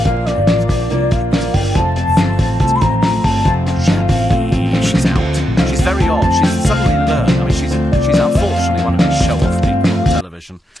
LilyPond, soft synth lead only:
\new Staff \with { instrumentName = "Soft synth lead" } { \time 4/4 \key f \major \tempo 4 = 141 f''8 d''2 f''4 g''8 | a''8 a''8 a''4 \tuplet 3/2 { a''8 c'''16 bes''8.~ } bes''8 a''8 | a''8 f''2. r8 | r4 f''8 g''8 a''8 a''8 g''8 f''8~ |
f''4. r4 d''4 f''8~ | f''4 f''4 f''2 | }